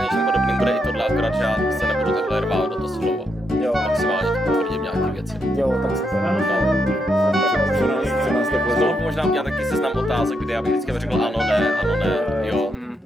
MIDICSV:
0, 0, Header, 1, 5, 480
1, 0, Start_track
1, 0, Tempo, 481155
1, 842, Time_signature, 2, 2, 24, 8
1, 7073, Tempo, 470958
1, 12842, End_track
2, 0, Start_track
2, 0, Title_t, "Clarinet"
2, 0, Program_c, 0, 71
2, 81, Note_on_c, 0, 81, 82
2, 103, Note_on_c, 0, 79, 106
2, 118, Note_off_c, 0, 81, 0
2, 593, Note_on_c, 0, 75, 99
2, 608, Note_off_c, 0, 79, 0
2, 815, Note_on_c, 0, 74, 90
2, 830, Note_off_c, 0, 75, 0
2, 943, Note_on_c, 0, 72, 84
2, 958, Note_off_c, 0, 74, 0
2, 1163, Note_on_c, 0, 74, 82
2, 1178, Note_off_c, 0, 72, 0
2, 1296, Note_on_c, 0, 75, 97
2, 1311, Note_off_c, 0, 74, 0
2, 1432, Note_on_c, 0, 74, 82
2, 1447, Note_off_c, 0, 75, 0
2, 1785, Note_off_c, 0, 74, 0
2, 1791, Note_on_c, 0, 74, 99
2, 1941, Note_on_c, 0, 72, 92
2, 1955, Note_off_c, 0, 74, 0
2, 2028, Note_on_c, 0, 70, 90
2, 2043, Note_off_c, 0, 72, 0
2, 2272, Note_on_c, 0, 67, 96
2, 2287, Note_off_c, 0, 70, 0
2, 2432, Note_on_c, 0, 69, 86
2, 2447, Note_off_c, 0, 67, 0
2, 2556, Note_on_c, 0, 67, 89
2, 2571, Note_off_c, 0, 69, 0
2, 2664, Note_off_c, 0, 67, 0
2, 2688, Note_on_c, 0, 66, 77
2, 3117, Note_off_c, 0, 66, 0
2, 3738, Note_on_c, 0, 78, 103
2, 3846, Note_off_c, 0, 78, 0
2, 3872, Note_on_c, 0, 75, 94
2, 3970, Note_off_c, 0, 75, 0
2, 3976, Note_on_c, 0, 74, 91
2, 4196, Note_off_c, 0, 74, 0
2, 4219, Note_on_c, 0, 70, 100
2, 4336, Note_on_c, 0, 72, 88
2, 4351, Note_off_c, 0, 70, 0
2, 4469, Note_on_c, 0, 70, 100
2, 4484, Note_off_c, 0, 72, 0
2, 4617, Note_on_c, 0, 69, 79
2, 4632, Note_off_c, 0, 70, 0
2, 5070, Note_off_c, 0, 69, 0
2, 5685, Note_on_c, 0, 70, 78
2, 6023, Note_on_c, 0, 72, 85
2, 6038, Note_off_c, 0, 70, 0
2, 6382, Note_on_c, 0, 74, 95
2, 6397, Note_off_c, 0, 72, 0
2, 6626, Note_on_c, 0, 75, 97
2, 6641, Note_off_c, 0, 74, 0
2, 6705, Note_on_c, 0, 74, 87
2, 6720, Note_off_c, 0, 75, 0
2, 6828, Note_off_c, 0, 74, 0
2, 6840, Note_on_c, 0, 72, 81
2, 6947, Note_off_c, 0, 72, 0
2, 6982, Note_on_c, 0, 72, 78
2, 7067, Note_on_c, 0, 75, 111
2, 7082, Note_off_c, 0, 72, 0
2, 7311, Note_off_c, 0, 75, 0
2, 7324, Note_on_c, 0, 78, 109
2, 7540, Note_on_c, 0, 74, 98
2, 7556, Note_off_c, 0, 78, 0
2, 7693, Note_on_c, 0, 72, 98
2, 7708, Note_off_c, 0, 74, 0
2, 7816, Note_on_c, 0, 70, 91
2, 7831, Note_off_c, 0, 72, 0
2, 7928, Note_off_c, 0, 70, 0
2, 7954, Note_on_c, 0, 70, 81
2, 8050, Note_off_c, 0, 70, 0
2, 8065, Note_on_c, 0, 72, 86
2, 8314, Note_on_c, 0, 74, 97
2, 8330, Note_off_c, 0, 72, 0
2, 9263, Note_off_c, 0, 74, 0
2, 9515, Note_on_c, 0, 74, 99
2, 9616, Note_on_c, 0, 72, 92
2, 9632, Note_off_c, 0, 74, 0
2, 9738, Note_on_c, 0, 70, 91
2, 9753, Note_off_c, 0, 72, 0
2, 9973, Note_off_c, 0, 70, 0
2, 9982, Note_on_c, 0, 67, 102
2, 10089, Note_on_c, 0, 69, 79
2, 10104, Note_off_c, 0, 67, 0
2, 10234, Note_on_c, 0, 67, 83
2, 10250, Note_off_c, 0, 69, 0
2, 10343, Note_on_c, 0, 66, 82
2, 10358, Note_off_c, 0, 67, 0
2, 10814, Note_off_c, 0, 66, 0
2, 11463, Note_on_c, 0, 78, 104
2, 11578, Note_on_c, 0, 75, 100
2, 11593, Note_off_c, 0, 78, 0
2, 11669, Note_off_c, 0, 75, 0
2, 11679, Note_on_c, 0, 74, 96
2, 11883, Note_off_c, 0, 74, 0
2, 11910, Note_on_c, 0, 70, 98
2, 12013, Note_on_c, 0, 72, 87
2, 12029, Note_off_c, 0, 70, 0
2, 12125, Note_on_c, 0, 70, 85
2, 12140, Note_off_c, 0, 72, 0
2, 12225, Note_on_c, 0, 69, 75
2, 12241, Note_off_c, 0, 70, 0
2, 12706, Note_off_c, 0, 69, 0
2, 12842, End_track
3, 0, Start_track
3, 0, Title_t, "Nylon-string guitar"
3, 0, Program_c, 1, 24
3, 109, Note_on_c, 1, 58, 64
3, 113, Note_on_c, 1, 62, 50
3, 120, Note_on_c, 1, 67, 66
3, 233, Note_off_c, 1, 58, 0
3, 235, Note_off_c, 1, 62, 0
3, 239, Note_off_c, 1, 67, 0
3, 592, Note_on_c, 1, 58, 60
3, 598, Note_on_c, 1, 67, 71
3, 601, Note_on_c, 1, 62, 55
3, 718, Note_off_c, 1, 58, 0
3, 719, Note_off_c, 1, 67, 0
3, 722, Note_off_c, 1, 62, 0
3, 1078, Note_on_c, 1, 57, 61
3, 1088, Note_on_c, 1, 62, 61
3, 1090, Note_on_c, 1, 66, 77
3, 1202, Note_off_c, 1, 57, 0
3, 1207, Note_off_c, 1, 62, 0
3, 1208, Note_off_c, 1, 66, 0
3, 1564, Note_on_c, 1, 57, 63
3, 1565, Note_on_c, 1, 62, 57
3, 1580, Note_on_c, 1, 66, 71
3, 1686, Note_off_c, 1, 57, 0
3, 1686, Note_off_c, 1, 62, 0
3, 1694, Note_off_c, 1, 66, 0
3, 2050, Note_on_c, 1, 57, 62
3, 2055, Note_on_c, 1, 62, 55
3, 2056, Note_on_c, 1, 66, 69
3, 2170, Note_off_c, 1, 57, 0
3, 2172, Note_off_c, 1, 62, 0
3, 2172, Note_off_c, 1, 66, 0
3, 2515, Note_on_c, 1, 57, 67
3, 2525, Note_on_c, 1, 62, 60
3, 2532, Note_on_c, 1, 66, 76
3, 2643, Note_off_c, 1, 57, 0
3, 2649, Note_off_c, 1, 62, 0
3, 2650, Note_off_c, 1, 66, 0
3, 3004, Note_on_c, 1, 57, 66
3, 3012, Note_on_c, 1, 62, 62
3, 3016, Note_on_c, 1, 66, 77
3, 3128, Note_off_c, 1, 57, 0
3, 3129, Note_off_c, 1, 62, 0
3, 3133, Note_off_c, 1, 66, 0
3, 3486, Note_on_c, 1, 57, 81
3, 3489, Note_on_c, 1, 62, 60
3, 3500, Note_on_c, 1, 66, 74
3, 3609, Note_off_c, 1, 57, 0
3, 3609, Note_off_c, 1, 62, 0
3, 3615, Note_off_c, 1, 66, 0
3, 3967, Note_on_c, 1, 57, 73
3, 3977, Note_on_c, 1, 62, 64
3, 3980, Note_on_c, 1, 66, 67
3, 4088, Note_off_c, 1, 57, 0
3, 4093, Note_off_c, 1, 62, 0
3, 4094, Note_off_c, 1, 66, 0
3, 4445, Note_on_c, 1, 57, 60
3, 4451, Note_on_c, 1, 62, 64
3, 4458, Note_on_c, 1, 66, 63
3, 4566, Note_off_c, 1, 57, 0
3, 4570, Note_off_c, 1, 62, 0
3, 4573, Note_off_c, 1, 66, 0
3, 4933, Note_on_c, 1, 57, 57
3, 4937, Note_on_c, 1, 62, 59
3, 4945, Note_on_c, 1, 66, 73
3, 5049, Note_off_c, 1, 57, 0
3, 5051, Note_off_c, 1, 62, 0
3, 5055, Note_off_c, 1, 66, 0
3, 5397, Note_on_c, 1, 57, 75
3, 5400, Note_on_c, 1, 62, 58
3, 5406, Note_on_c, 1, 66, 73
3, 5520, Note_off_c, 1, 57, 0
3, 5521, Note_off_c, 1, 62, 0
3, 5525, Note_off_c, 1, 66, 0
3, 5877, Note_on_c, 1, 60, 59
3, 5882, Note_on_c, 1, 63, 57
3, 5884, Note_on_c, 1, 67, 69
3, 5998, Note_off_c, 1, 60, 0
3, 6001, Note_off_c, 1, 63, 0
3, 6001, Note_off_c, 1, 67, 0
3, 6369, Note_on_c, 1, 60, 59
3, 6373, Note_on_c, 1, 63, 58
3, 6378, Note_on_c, 1, 67, 60
3, 6482, Note_off_c, 1, 60, 0
3, 6484, Note_off_c, 1, 63, 0
3, 6486, Note_off_c, 1, 67, 0
3, 6847, Note_on_c, 1, 60, 66
3, 6848, Note_on_c, 1, 63, 63
3, 6857, Note_on_c, 1, 67, 63
3, 6958, Note_off_c, 1, 63, 0
3, 6960, Note_off_c, 1, 60, 0
3, 6964, Note_off_c, 1, 67, 0
3, 7310, Note_on_c, 1, 60, 57
3, 7320, Note_on_c, 1, 63, 67
3, 7325, Note_on_c, 1, 67, 69
3, 7433, Note_off_c, 1, 60, 0
3, 7439, Note_off_c, 1, 63, 0
3, 7439, Note_off_c, 1, 67, 0
3, 7789, Note_on_c, 1, 58, 60
3, 7795, Note_on_c, 1, 62, 59
3, 7802, Note_on_c, 1, 67, 70
3, 7915, Note_off_c, 1, 58, 0
3, 7918, Note_off_c, 1, 62, 0
3, 7920, Note_off_c, 1, 67, 0
3, 8282, Note_on_c, 1, 58, 65
3, 8284, Note_on_c, 1, 62, 56
3, 8288, Note_on_c, 1, 67, 65
3, 8403, Note_off_c, 1, 58, 0
3, 8403, Note_off_c, 1, 62, 0
3, 8406, Note_off_c, 1, 67, 0
3, 8771, Note_on_c, 1, 57, 58
3, 8774, Note_on_c, 1, 62, 58
3, 8777, Note_on_c, 1, 66, 75
3, 8889, Note_off_c, 1, 57, 0
3, 8889, Note_off_c, 1, 62, 0
3, 8891, Note_off_c, 1, 66, 0
3, 9245, Note_on_c, 1, 57, 79
3, 9255, Note_on_c, 1, 62, 71
3, 9259, Note_on_c, 1, 66, 84
3, 9366, Note_off_c, 1, 57, 0
3, 9371, Note_off_c, 1, 62, 0
3, 9374, Note_off_c, 1, 66, 0
3, 9738, Note_on_c, 1, 57, 57
3, 9744, Note_on_c, 1, 62, 58
3, 9748, Note_on_c, 1, 66, 71
3, 9853, Note_off_c, 1, 57, 0
3, 9856, Note_off_c, 1, 62, 0
3, 9858, Note_off_c, 1, 66, 0
3, 10206, Note_on_c, 1, 57, 65
3, 10214, Note_on_c, 1, 66, 73
3, 10215, Note_on_c, 1, 62, 59
3, 10327, Note_off_c, 1, 57, 0
3, 10329, Note_off_c, 1, 66, 0
3, 10331, Note_off_c, 1, 62, 0
3, 10699, Note_on_c, 1, 57, 63
3, 10705, Note_on_c, 1, 62, 55
3, 10707, Note_on_c, 1, 66, 80
3, 10813, Note_off_c, 1, 57, 0
3, 10814, Note_off_c, 1, 62, 0
3, 10816, Note_off_c, 1, 66, 0
3, 11178, Note_on_c, 1, 57, 81
3, 11184, Note_on_c, 1, 62, 77
3, 11190, Note_on_c, 1, 66, 76
3, 11291, Note_off_c, 1, 57, 0
3, 11294, Note_off_c, 1, 62, 0
3, 11295, Note_off_c, 1, 66, 0
3, 11637, Note_on_c, 1, 57, 73
3, 11643, Note_on_c, 1, 62, 71
3, 11649, Note_on_c, 1, 66, 73
3, 11759, Note_off_c, 1, 57, 0
3, 11760, Note_off_c, 1, 62, 0
3, 11765, Note_off_c, 1, 66, 0
3, 12111, Note_on_c, 1, 57, 65
3, 12117, Note_on_c, 1, 62, 60
3, 12122, Note_on_c, 1, 66, 70
3, 12233, Note_off_c, 1, 57, 0
3, 12236, Note_off_c, 1, 62, 0
3, 12239, Note_off_c, 1, 66, 0
3, 12601, Note_on_c, 1, 57, 57
3, 12606, Note_on_c, 1, 62, 57
3, 12608, Note_on_c, 1, 66, 71
3, 12716, Note_off_c, 1, 66, 0
3, 12717, Note_off_c, 1, 57, 0
3, 12717, Note_off_c, 1, 62, 0
3, 12842, End_track
4, 0, Start_track
4, 0, Title_t, "Trombone"
4, 0, Program_c, 2, 57
4, 0, Note_on_c, 2, 66, 93
4, 98, Note_on_c, 2, 67, 94
4, 113, Note_off_c, 2, 66, 0
4, 825, Note_on_c, 2, 62, 81
4, 840, Note_off_c, 2, 67, 0
4, 944, Note_on_c, 2, 60, 77
4, 959, Note_off_c, 2, 62, 0
4, 1316, Note_on_c, 2, 63, 85
4, 1331, Note_off_c, 2, 60, 0
4, 1417, Note_on_c, 2, 62, 73
4, 1432, Note_off_c, 2, 63, 0
4, 1790, Note_off_c, 2, 62, 0
4, 1796, Note_on_c, 2, 62, 89
4, 1910, Note_off_c, 2, 62, 0
4, 1916, Note_on_c, 2, 60, 91
4, 2295, Note_on_c, 2, 55, 81
4, 2310, Note_off_c, 2, 60, 0
4, 2396, Note_off_c, 2, 55, 0
4, 2402, Note_on_c, 2, 57, 65
4, 2551, Note_on_c, 2, 55, 75
4, 2566, Note_off_c, 2, 57, 0
4, 2639, Note_on_c, 2, 54, 66
4, 2654, Note_off_c, 2, 55, 0
4, 3125, Note_off_c, 2, 54, 0
4, 3723, Note_on_c, 2, 66, 88
4, 3813, Note_on_c, 2, 63, 90
4, 3828, Note_off_c, 2, 66, 0
4, 3939, Note_on_c, 2, 62, 81
4, 3954, Note_off_c, 2, 63, 0
4, 4212, Note_on_c, 2, 58, 85
4, 4227, Note_off_c, 2, 62, 0
4, 4325, Note_off_c, 2, 58, 0
4, 4331, Note_on_c, 2, 60, 72
4, 4442, Note_off_c, 2, 60, 0
4, 4454, Note_on_c, 2, 58, 86
4, 4563, Note_on_c, 2, 57, 69
4, 4578, Note_off_c, 2, 58, 0
4, 5043, Note_off_c, 2, 57, 0
4, 5578, Note_on_c, 2, 60, 47
4, 5648, Note_on_c, 2, 58, 83
4, 5663, Note_off_c, 2, 60, 0
4, 6029, Note_on_c, 2, 60, 80
4, 6044, Note_off_c, 2, 58, 0
4, 6359, Note_on_c, 2, 62, 89
4, 6374, Note_off_c, 2, 60, 0
4, 6605, Note_on_c, 2, 63, 89
4, 6620, Note_off_c, 2, 62, 0
4, 6724, Note_on_c, 2, 62, 79
4, 6739, Note_off_c, 2, 63, 0
4, 7085, Note_on_c, 2, 63, 92
4, 7100, Note_off_c, 2, 62, 0
4, 7304, Note_off_c, 2, 63, 0
4, 7311, Note_on_c, 2, 66, 108
4, 7554, Note_on_c, 2, 62, 81
4, 7569, Note_off_c, 2, 66, 0
4, 7652, Note_off_c, 2, 62, 0
4, 7658, Note_on_c, 2, 60, 82
4, 7783, Note_on_c, 2, 58, 79
4, 7798, Note_off_c, 2, 60, 0
4, 8061, Note_on_c, 2, 60, 94
4, 8076, Note_off_c, 2, 58, 0
4, 8283, Note_off_c, 2, 60, 0
4, 8289, Note_on_c, 2, 62, 92
4, 9210, Note_off_c, 2, 62, 0
4, 12842, End_track
5, 0, Start_track
5, 0, Title_t, "Fretless electric bass"
5, 0, Program_c, 3, 35
5, 357, Note_on_c, 3, 36, 102
5, 648, Note_off_c, 3, 36, 0
5, 841, Note_on_c, 3, 38, 100
5, 987, Note_off_c, 3, 38, 0
5, 1084, Note_on_c, 3, 33, 86
5, 1302, Note_off_c, 3, 33, 0
5, 1328, Note_on_c, 3, 36, 68
5, 1544, Note_off_c, 3, 36, 0
5, 1563, Note_on_c, 3, 38, 85
5, 1782, Note_off_c, 3, 38, 0
5, 1817, Note_on_c, 3, 38, 101
5, 2103, Note_off_c, 3, 38, 0
5, 2299, Note_on_c, 3, 33, 82
5, 2585, Note_off_c, 3, 33, 0
5, 2776, Note_on_c, 3, 38, 91
5, 3063, Note_off_c, 3, 38, 0
5, 3254, Note_on_c, 3, 33, 82
5, 3541, Note_off_c, 3, 33, 0
5, 3732, Note_on_c, 3, 38, 101
5, 4019, Note_off_c, 3, 38, 0
5, 4199, Note_on_c, 3, 33, 78
5, 4489, Note_off_c, 3, 33, 0
5, 4689, Note_on_c, 3, 38, 82
5, 4832, Note_off_c, 3, 38, 0
5, 4920, Note_on_c, 3, 30, 87
5, 5138, Note_off_c, 3, 30, 0
5, 5158, Note_on_c, 3, 33, 75
5, 5376, Note_off_c, 3, 33, 0
5, 5393, Note_on_c, 3, 36, 84
5, 5612, Note_off_c, 3, 36, 0
5, 5635, Note_on_c, 3, 36, 94
5, 5924, Note_off_c, 3, 36, 0
5, 6104, Note_on_c, 3, 43, 81
5, 6394, Note_off_c, 3, 43, 0
5, 6588, Note_on_c, 3, 36, 100
5, 6876, Note_off_c, 3, 36, 0
5, 7059, Note_on_c, 3, 43, 105
5, 7353, Note_off_c, 3, 43, 0
5, 7555, Note_on_c, 3, 31, 96
5, 7846, Note_off_c, 3, 31, 0
5, 8044, Note_on_c, 3, 38, 105
5, 8333, Note_off_c, 3, 38, 0
5, 8528, Note_on_c, 3, 38, 97
5, 8816, Note_off_c, 3, 38, 0
5, 9010, Note_on_c, 3, 33, 90
5, 9298, Note_off_c, 3, 33, 0
5, 9495, Note_on_c, 3, 38, 91
5, 9781, Note_off_c, 3, 38, 0
5, 9979, Note_on_c, 3, 33, 94
5, 10263, Note_off_c, 3, 33, 0
5, 10449, Note_on_c, 3, 38, 95
5, 10736, Note_off_c, 3, 38, 0
5, 10938, Note_on_c, 3, 33, 91
5, 11221, Note_off_c, 3, 33, 0
5, 11427, Note_on_c, 3, 38, 96
5, 11706, Note_off_c, 3, 38, 0
5, 11899, Note_on_c, 3, 33, 101
5, 12179, Note_off_c, 3, 33, 0
5, 12364, Note_on_c, 3, 38, 105
5, 12646, Note_off_c, 3, 38, 0
5, 12842, End_track
0, 0, End_of_file